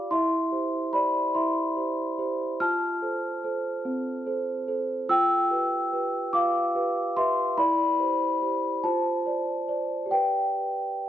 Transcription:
Already playing: F4 G4 D5 F5 D6
0.11 E4 E5 C6
0.52 G4 C5
0.93 G4 C5 D5 B5
1.35 E4 E5 C6
1.77 G4 C5
2.19 G4 C5
2.60 F4 A5 F6
3.02 A4 C5
3.44 A4 C5
3.85 C4
4.26 A4 C5
4.68 A4 C5
5.09 F4 G5 E6
5.51 G4 B4
5.92 G4 B4
6.33 F4 F5 D6
6.75 G4 B4
7.17 G4 B4 E5 C6
7.58 E4 D5 B5
8.00 G4 C5
8.42 G4 C5
8.84 F4 C5 A5
9.26 C5 D5
9.68 C5 D5
10.06 G4 D5
10.11 B4 G5

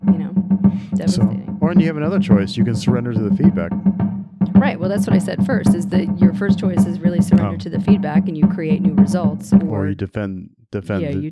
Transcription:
0.07 taiko high
0.36 taiko high
0.50 taiko high
0.64 taiko high
0.92 taiko high
1.06 taiko high
1.21 taiko high
1.48 taiko high
1.62 taiko high
1.76 taiko high
2.04 taiko high
2.18 taiko high
2.31 taiko high
2.59 taiko high
2.74 taiko high
2.88 taiko high
3.16 taiko high
3.30 taiko high
3.44 taiko high
3.72 taiko high
3.86 taiko high
3.99 taiko high
4.41 taiko high
4.55 taiko high
4.82 taiko high
4.97 taiko high
5.10 taiko high
5.38 taiko high
5.52 taiko high
5.66 taiko high
5.94 taiko high
6.08 taiko high
6.22 taiko high
6.49 taiko high
6.63 taiko high
6.77 taiko high
7.05 taiko high
7.18 taiko high
7.32 taiko high
7.74 taiko high
7.88 taiko high
8.15 taiko high
8.42 taiko high
8.70 taiko high
8.84 taiko high
8.98 taiko high
9.11 taiko high
9.25 taiko high
9.39 taiko high
9.52 taiko high
9.66 taiko high

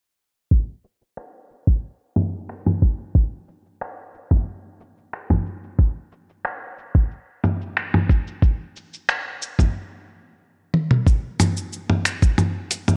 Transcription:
0.51 kick
0.84 shaker
1.01 shaker
1.17 finger snap
1.50 shaker
1.67 kick, shaker
1.83 shaker
2.16 mid tom, shaker
2.34 shaker
2.49 finger snap
2.66 mid tom
2.82 kick, shaker
2.99 shaker
3.15 kick, shaker
3.48 shaker
3.66 shaker
3.82 finger snap
4.15 shaker
4.31 kick, mid tom, shaker
4.47 shaker
4.80 shaker
4.97 shaker
5.13 finger snap, shaker
5.30 kick, mid tom
5.46 shaker
5.64 shaker
5.79 kick, shaker
6.12 shaker
6.29 shaker
6.45 finger snap, shaker
6.78 shaker
6.95 kick, shaker
7.11 shaker
7.44 mid tom, shaker
7.61 shaker
7.77 finger snap, shaker
7.94 mid tom
8.10 kick, shaker
8.27 shaker
8.42 kick, shaker
8.76 shaker
8.93 shaker
9.09 finger snap, shaker
9.42 shaker
9.59 kick, mid tom, shaker
10.74 high tom
10.91 mid tom
11.06 kick, shaker
11.40 closed hi-hat, mid tom, shaker
11.57 shaker
11.73 shaker
11.90 mid tom
12.05 finger snap, closed hi-hat, shaker
12.22 kick, shaker
12.38 mid tom, shaker
12.71 closed hi-hat, shaker
12.88 mid tom, shaker

